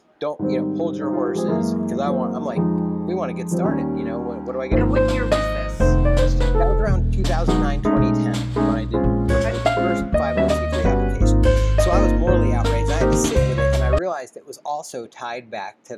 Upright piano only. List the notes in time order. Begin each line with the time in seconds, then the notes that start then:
0.39 G#2 D#3 G3
0.44 C4
1.01 D#4
1.13 F4
1.25 G4
1.35 F3 G#3 C4 G#4
1.48 F#2 E3 G#3 A#3
2.07 F#3 A#3 C4
2.56 F2 F3 G#3 D#4
3.51 F3 G3 C4
3.64 D#2 D#3 G3 C#4
4.71 D#3 F3 A#3 C4
4.96 C5
5.32 D#5
5.80 D#3 A3 B3 C4 C5
6.05 D5
6.18 C5
6.41 B4
6.55 A4
7.48 F#3 G#3 B3 D#4
7.85 G#3 A3 C#4 D#4
8.56 G#3 A3 C#4 D#4
8.94 G#3 C4 C#4 F4
9.30 C#5
9.66 F5
9.76 G#3 C4 C#4 F4
10.14 D#5
10.37 G3 B3 C#4 F#4 E5
10.50 D#5
10.72 C#5
10.85 G3 B3 C#4 F#4 B4
11.21 A#3 C4 D#4 F4
11.45 C5
11.78 D#5
11.92 A#3 C4 D#4 F4
12.27 A#3 C4 D#4 F4 C5
12.65 A#4
13.00 A#3 C4 D#4 G4
13.35 C5
13.58 C#5
13.93 D#5